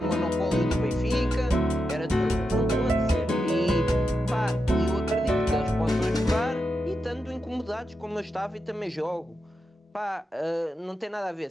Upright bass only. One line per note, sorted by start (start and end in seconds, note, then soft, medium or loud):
0.00 0.47 E2 medium
0.51 0.70 B1 medium
0.72 0.90 B1 medium
0.92 1.47 B1 medium
1.51 2.06 D2 medium
2.10 2.29 A1 medium
2.30 2.49 A1 medium
2.50 3.06 A1 medium
3.09 3.65 E2 medium
3.69 3.87 B1 medium
3.89 4.07 B1 medium
4.09 4.64 B1 medium
4.68 5.24 D2 medium
5.28 5.46 A1 medium
5.48 5.66 A1 medium
5.68 6.23 A1 medium
6.28 9.90 E2 medium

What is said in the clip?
Monopólio do Benfica, era tudo, não pode ser. E pá, e eu acredito que eles possam jogar e estando incomodados como eu estava e também jogo. Pá, ah, não tem nada a ver.